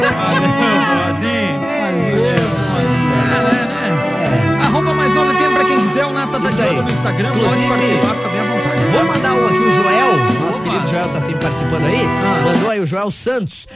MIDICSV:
0, 0, Header, 1, 7, 480
1, 0, Start_track
1, 0, Tempo, 754717
1, 63, Time_signature, 6, 3, 24, 8
1, 8069, End_track
2, 0, Start_track
2, 0, Title_t, "String section"
2, 0, Program_c, 0, 48
2, 1506, Note_on_c, 0, 71, 68
2, 1506, Note_on_c, 0, 76, 53
2, 1507, Note_on_c, 0, 88, 77
2, 1509, Note_on_c, 0, 79, 58
2, 2935, Note_off_c, 0, 71, 0
2, 2935, Note_off_c, 0, 76, 0
2, 2935, Note_off_c, 0, 88, 0
2, 2936, Note_off_c, 0, 79, 0
2, 2953, Note_on_c, 0, 86, 75
2, 2954, Note_on_c, 0, 78, 70
2, 2956, Note_on_c, 0, 62, 62
2, 2957, Note_on_c, 0, 69, 71
2, 4371, Note_off_c, 0, 86, 0
2, 4373, Note_off_c, 0, 69, 0
2, 4383, Note_on_c, 0, 85, 81
2, 4384, Note_on_c, 0, 71, 78
2, 5797, Note_off_c, 0, 62, 0
2, 5805, Note_off_c, 0, 71, 0
2, 5805, Note_off_c, 0, 85, 0
2, 5816, Note_on_c, 0, 74, 59
2, 5816, Note_on_c, 0, 86, 74
2, 5820, Note_on_c, 0, 69, 68
2, 6515, Note_off_c, 0, 78, 0
2, 6529, Note_off_c, 0, 74, 0
2, 6530, Note_off_c, 0, 86, 0
2, 6542, Note_on_c, 0, 73, 64
2, 6544, Note_on_c, 0, 83, 67
2, 6547, Note_on_c, 0, 76, 57
2, 7244, Note_off_c, 0, 69, 0
2, 7253, Note_off_c, 0, 73, 0
2, 7263, Note_on_c, 0, 71, 60
2, 7270, Note_on_c, 0, 67, 70
2, 8069, Note_off_c, 0, 67, 0
2, 8069, Note_off_c, 0, 71, 0
2, 8069, Note_off_c, 0, 76, 0
2, 8069, Note_off_c, 0, 83, 0
2, 8069, End_track
3, 0, Start_track
3, 0, Title_t, "Steel-string acoustic guitar"
3, 0, Program_c, 1, 25
3, 7261, Note_on_c, 1, 52, 70
3, 7264, Note_on_c, 1, 67, 56
3, 7499, Note_on_c, 1, 64, 54
3, 7733, Note_off_c, 1, 67, 0
3, 7741, Note_on_c, 1, 67, 55
3, 7982, Note_on_c, 1, 59, 67
3, 8069, Note_off_c, 1, 52, 0
3, 8069, Note_off_c, 1, 59, 0
3, 8069, Note_off_c, 1, 64, 0
3, 8069, Note_off_c, 1, 67, 0
3, 8069, End_track
4, 0, Start_track
4, 0, Title_t, "Cello"
4, 0, Program_c, 2, 42
4, 0, Note_on_c, 2, 59, 88
4, 77, Note_on_c, 2, 61, 99
4, 87, Note_off_c, 2, 59, 0
4, 793, Note_off_c, 2, 61, 0
4, 803, Note_on_c, 2, 61, 64
4, 1312, Note_off_c, 2, 61, 0
4, 1777, Note_on_c, 2, 59, 80
4, 2250, Note_on_c, 2, 62, 82
4, 2259, Note_off_c, 2, 59, 0
4, 2723, Note_on_c, 2, 64, 93
4, 2733, Note_off_c, 2, 62, 0
4, 2962, Note_on_c, 2, 66, 117
4, 2971, Note_off_c, 2, 64, 0
4, 4151, Note_off_c, 2, 66, 0
4, 4634, Note_on_c, 2, 59, 84
4, 5113, Note_on_c, 2, 62, 89
4, 5123, Note_off_c, 2, 59, 0
4, 5597, Note_on_c, 2, 64, 100
4, 5606, Note_off_c, 2, 62, 0
4, 5837, Note_on_c, 2, 66, 117
4, 5847, Note_off_c, 2, 64, 0
4, 7028, Note_off_c, 2, 66, 0
4, 7511, Note_on_c, 2, 59, 84
4, 7998, Note_on_c, 2, 62, 79
4, 8008, Note_off_c, 2, 59, 0
4, 8069, Note_off_c, 2, 62, 0
4, 8069, End_track
5, 0, Start_track
5, 0, Title_t, "Clean electric guitar"
5, 0, Program_c, 3, 27
5, 0, Note_on_c, 3, 59, 41
5, 0, Note_on_c, 3, 62, 51
5, 65, Note_off_c, 3, 62, 0
5, 65, Note_on_c, 3, 45, 64
5, 69, Note_on_c, 3, 64, 57
5, 113, Note_off_c, 3, 59, 0
5, 305, Note_on_c, 3, 61, 47
5, 548, Note_off_c, 3, 64, 0
5, 551, Note_on_c, 3, 64, 44
5, 783, Note_off_c, 3, 61, 0
5, 790, Note_on_c, 3, 61, 53
5, 1028, Note_off_c, 3, 64, 0
5, 1030, Note_on_c, 3, 64, 48
5, 1262, Note_off_c, 3, 61, 0
5, 1270, Note_on_c, 3, 61, 39
5, 1505, Note_on_c, 3, 52, 72
5, 1511, Note_off_c, 3, 45, 0
5, 1559, Note_off_c, 3, 61, 0
5, 1630, Note_on_c, 3, 55, 52
5, 1750, Note_on_c, 3, 59, 52
5, 1866, Note_off_c, 3, 64, 0
5, 1868, Note_on_c, 3, 64, 50
5, 1980, Note_off_c, 3, 55, 0
5, 1987, Note_on_c, 3, 55, 51
5, 2099, Note_off_c, 3, 64, 0
5, 2107, Note_on_c, 3, 64, 57
5, 2221, Note_off_c, 3, 52, 0
5, 2229, Note_on_c, 3, 52, 72
5, 2341, Note_off_c, 3, 55, 0
5, 2349, Note_on_c, 3, 55, 51
5, 2457, Note_off_c, 3, 59, 0
5, 2465, Note_on_c, 3, 59, 54
5, 2579, Note_off_c, 3, 64, 0
5, 2586, Note_on_c, 3, 64, 56
5, 2695, Note_off_c, 3, 55, 0
5, 2703, Note_on_c, 3, 55, 45
5, 2819, Note_off_c, 3, 64, 0
5, 2827, Note_on_c, 3, 64, 50
5, 2944, Note_off_c, 3, 52, 0
5, 2946, Note_on_c, 3, 50, 79
5, 2994, Note_off_c, 3, 55, 0
5, 2995, Note_off_c, 3, 59, 0
5, 2997, Note_off_c, 3, 64, 0
5, 3063, Note_on_c, 3, 57, 56
5, 3182, Note_on_c, 3, 62, 51
5, 3305, Note_on_c, 3, 66, 60
5, 3419, Note_off_c, 3, 57, 0
5, 3427, Note_on_c, 3, 57, 58
5, 3546, Note_off_c, 3, 66, 0
5, 3549, Note_on_c, 3, 66, 57
5, 3658, Note_off_c, 3, 50, 0
5, 3661, Note_on_c, 3, 50, 81
5, 3778, Note_off_c, 3, 57, 0
5, 3786, Note_on_c, 3, 57, 56
5, 3898, Note_off_c, 3, 62, 0
5, 3901, Note_on_c, 3, 62, 61
5, 4021, Note_off_c, 3, 66, 0
5, 4023, Note_on_c, 3, 66, 60
5, 4137, Note_off_c, 3, 57, 0
5, 4144, Note_on_c, 3, 57, 58
5, 4256, Note_off_c, 3, 66, 0
5, 4258, Note_on_c, 3, 66, 54
5, 4377, Note_on_c, 3, 47, 76
5, 4431, Note_off_c, 3, 57, 0
5, 4496, Note_off_c, 3, 62, 0
5, 4498, Note_on_c, 3, 62, 64
5, 4612, Note_off_c, 3, 66, 0
5, 4615, Note_on_c, 3, 66, 61
5, 4739, Note_on_c, 3, 73, 64
5, 4758, Note_off_c, 3, 50, 0
5, 4852, Note_off_c, 3, 62, 0
5, 4854, Note_on_c, 3, 62, 58
5, 4968, Note_off_c, 3, 73, 0
5, 4976, Note_on_c, 3, 73, 66
5, 5085, Note_off_c, 3, 47, 0
5, 5093, Note_on_c, 3, 47, 76
5, 5213, Note_off_c, 3, 62, 0
5, 5216, Note_on_c, 3, 62, 55
5, 5324, Note_off_c, 3, 66, 0
5, 5331, Note_on_c, 3, 66, 48
5, 5446, Note_off_c, 3, 73, 0
5, 5454, Note_on_c, 3, 73, 57
5, 5568, Note_off_c, 3, 62, 0
5, 5576, Note_on_c, 3, 62, 46
5, 5692, Note_off_c, 3, 73, 0
5, 5699, Note_on_c, 3, 73, 52
5, 5821, Note_on_c, 3, 57, 81
5, 5863, Note_off_c, 3, 47, 0
5, 5863, Note_off_c, 3, 66, 0
5, 5865, Note_off_c, 3, 62, 0
5, 5867, Note_off_c, 3, 73, 0
5, 5940, Note_on_c, 3, 62, 55
5, 6058, Note_on_c, 3, 66, 59
5, 6176, Note_on_c, 3, 69, 59
5, 6287, Note_off_c, 3, 62, 0
5, 6295, Note_on_c, 3, 62, 54
5, 6411, Note_off_c, 3, 69, 0
5, 6419, Note_on_c, 3, 69, 59
5, 6528, Note_off_c, 3, 57, 0
5, 6536, Note_on_c, 3, 57, 74
5, 6585, Note_off_c, 3, 62, 0
5, 6586, Note_off_c, 3, 66, 0
5, 6587, Note_off_c, 3, 69, 0
5, 6653, Note_on_c, 3, 61, 54
5, 6773, Note_on_c, 3, 64, 57
5, 6894, Note_on_c, 3, 71, 49
5, 7007, Note_off_c, 3, 61, 0
5, 7015, Note_on_c, 3, 61, 52
5, 7132, Note_off_c, 3, 71, 0
5, 7135, Note_on_c, 3, 71, 49
5, 7252, Note_off_c, 3, 57, 0
5, 7254, Note_on_c, 3, 52, 70
5, 7305, Note_off_c, 3, 61, 0
5, 7381, Note_on_c, 3, 59, 56
5, 7497, Note_off_c, 3, 64, 0
5, 7500, Note_on_c, 3, 64, 53
5, 7616, Note_off_c, 3, 71, 0
5, 7618, Note_on_c, 3, 67, 60
5, 7732, Note_off_c, 3, 59, 0
5, 7740, Note_on_c, 3, 59, 55
5, 7849, Note_off_c, 3, 67, 0
5, 7857, Note_on_c, 3, 67, 56
5, 7972, Note_off_c, 3, 52, 0
5, 7979, Note_on_c, 3, 52, 79
5, 8069, Note_off_c, 3, 52, 0
5, 8069, Note_off_c, 3, 59, 0
5, 8069, Note_off_c, 3, 64, 0
5, 8069, Note_off_c, 3, 67, 0
5, 8069, End_track
6, 0, Start_track
6, 0, Title_t, "Fingered electric bass"
6, 0, Program_c, 4, 33
6, 64, Note_on_c, 4, 33, 70
6, 1244, Note_off_c, 4, 33, 0
6, 1269, Note_on_c, 4, 30, 54
6, 1496, Note_off_c, 4, 30, 0
6, 1509, Note_on_c, 4, 28, 76
6, 2686, Note_off_c, 4, 28, 0
6, 2712, Note_on_c, 4, 37, 68
6, 2937, Note_off_c, 4, 37, 0
6, 2951, Note_on_c, 4, 38, 80
6, 4120, Note_off_c, 4, 38, 0
6, 4146, Note_on_c, 4, 33, 65
6, 4370, Note_off_c, 4, 33, 0
6, 4383, Note_on_c, 4, 35, 87
6, 5554, Note_off_c, 4, 35, 0
6, 5582, Note_on_c, 4, 31, 63
6, 5806, Note_off_c, 4, 31, 0
6, 5822, Note_on_c, 4, 33, 89
6, 6514, Note_off_c, 4, 33, 0
6, 6540, Note_on_c, 4, 33, 83
6, 6994, Note_off_c, 4, 33, 0
6, 7021, Note_on_c, 4, 30, 64
6, 7246, Note_off_c, 4, 30, 0
6, 7260, Note_on_c, 4, 28, 76
6, 8069, Note_off_c, 4, 28, 0
6, 8069, End_track
7, 0, Start_track
7, 0, Title_t, "Drums"
7, 1510, Note_on_c, 9, 36, 96
7, 1510, Note_on_c, 9, 49, 86
7, 1574, Note_off_c, 9, 36, 0
7, 1574, Note_off_c, 9, 49, 0
7, 1751, Note_on_c, 9, 42, 39
7, 1815, Note_off_c, 9, 42, 0
7, 1992, Note_on_c, 9, 42, 50
7, 2056, Note_off_c, 9, 42, 0
7, 2229, Note_on_c, 9, 42, 77
7, 2239, Note_on_c, 9, 38, 91
7, 2292, Note_off_c, 9, 42, 0
7, 2302, Note_off_c, 9, 38, 0
7, 2468, Note_on_c, 9, 42, 43
7, 2532, Note_off_c, 9, 42, 0
7, 2711, Note_on_c, 9, 42, 45
7, 2712, Note_on_c, 9, 36, 87
7, 2775, Note_off_c, 9, 36, 0
7, 2775, Note_off_c, 9, 42, 0
7, 2949, Note_on_c, 9, 42, 87
7, 2950, Note_on_c, 9, 36, 96
7, 3012, Note_off_c, 9, 42, 0
7, 3014, Note_off_c, 9, 36, 0
7, 3185, Note_on_c, 9, 42, 41
7, 3249, Note_off_c, 9, 42, 0
7, 3425, Note_on_c, 9, 42, 47
7, 3489, Note_off_c, 9, 42, 0
7, 3662, Note_on_c, 9, 42, 78
7, 3672, Note_on_c, 9, 38, 97
7, 3726, Note_off_c, 9, 42, 0
7, 3735, Note_off_c, 9, 38, 0
7, 3899, Note_on_c, 9, 42, 44
7, 3963, Note_off_c, 9, 42, 0
7, 4145, Note_on_c, 9, 36, 85
7, 4148, Note_on_c, 9, 42, 45
7, 4209, Note_off_c, 9, 36, 0
7, 4212, Note_off_c, 9, 42, 0
7, 4384, Note_on_c, 9, 36, 103
7, 4386, Note_on_c, 9, 42, 87
7, 4448, Note_off_c, 9, 36, 0
7, 4450, Note_off_c, 9, 42, 0
7, 4623, Note_on_c, 9, 42, 40
7, 4687, Note_off_c, 9, 42, 0
7, 4863, Note_on_c, 9, 42, 44
7, 4926, Note_off_c, 9, 42, 0
7, 5097, Note_on_c, 9, 42, 81
7, 5107, Note_on_c, 9, 38, 88
7, 5161, Note_off_c, 9, 42, 0
7, 5171, Note_off_c, 9, 38, 0
7, 5337, Note_on_c, 9, 42, 42
7, 5348, Note_on_c, 9, 38, 29
7, 5400, Note_off_c, 9, 42, 0
7, 5411, Note_off_c, 9, 38, 0
7, 5581, Note_on_c, 9, 36, 88
7, 5584, Note_on_c, 9, 42, 45
7, 5645, Note_off_c, 9, 36, 0
7, 5647, Note_off_c, 9, 42, 0
7, 5821, Note_on_c, 9, 36, 96
7, 5823, Note_on_c, 9, 42, 88
7, 5884, Note_off_c, 9, 36, 0
7, 5887, Note_off_c, 9, 42, 0
7, 6061, Note_on_c, 9, 42, 40
7, 6124, Note_off_c, 9, 42, 0
7, 6301, Note_on_c, 9, 42, 47
7, 6365, Note_off_c, 9, 42, 0
7, 6537, Note_on_c, 9, 42, 81
7, 6547, Note_on_c, 9, 38, 92
7, 6600, Note_off_c, 9, 42, 0
7, 6610, Note_off_c, 9, 38, 0
7, 6776, Note_on_c, 9, 42, 41
7, 6840, Note_off_c, 9, 42, 0
7, 7020, Note_on_c, 9, 36, 82
7, 7022, Note_on_c, 9, 42, 47
7, 7084, Note_off_c, 9, 36, 0
7, 7085, Note_off_c, 9, 42, 0
7, 7260, Note_on_c, 9, 36, 97
7, 7260, Note_on_c, 9, 42, 96
7, 7323, Note_off_c, 9, 36, 0
7, 7323, Note_off_c, 9, 42, 0
7, 7495, Note_on_c, 9, 42, 44
7, 7559, Note_off_c, 9, 42, 0
7, 7736, Note_on_c, 9, 42, 45
7, 7800, Note_off_c, 9, 42, 0
7, 7972, Note_on_c, 9, 42, 91
7, 7982, Note_on_c, 9, 38, 91
7, 8036, Note_off_c, 9, 42, 0
7, 8045, Note_off_c, 9, 38, 0
7, 8069, End_track
0, 0, End_of_file